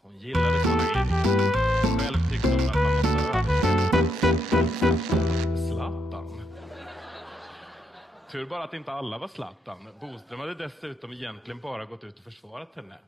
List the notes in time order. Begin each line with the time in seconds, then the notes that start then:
0.34 E2 B4, high conga, high timbale, long guiro
0.64 B3 E4 G4 A4, high conga, high timbale, short guiro
0.79 high timbale, short guiro
0.94 B1 G4, high conga, high timbale, long guiro
1.10 E2 G4
1.24 G2 B3 E4 G4 B4, high conga, high timbale, short guiro
1.39 high timbale, short guiro
1.54 A1 C5, high conga, high timbale, long guiro
1.83 C4 E4 A4, high conga, high timbale, short guiro
1.99 high timbale, short guiro
2.14 E2, high conga, high timbale, long guiro
2.28 A1
2.43 C2 C4 E4 C5, high conga, high timbale, low timbale, short guiro
2.59 high timbale, short guiro
2.73 D2 B4, high conga, high timbale, long guiro
3.03 D4 F#4 A4, high conga, high timbale, short guiro
3.18 high timbale, short guiro
3.33 A1 F#4, high conga, high timbale, long guiro
3.48 D2 B4
3.63 F#2 D4 F#4 A4 C5, high conga, high timbale, short guiro
3.78 high timbale, short guiro
3.93 E2 B3 E4 G4 B4, high conga, high timbale, long guiro
4.23 E2 B3 E4 G4 B4, high conga, high timbale, long guiro
4.52 E2 B3 E4 G4 B4, high conga, high timbale, long guiro
4.81 E2 B3 E4 G4 B4, high conga, high timbale
5.09 E2 E4 G4 B4, low conga, low timbale, long guiro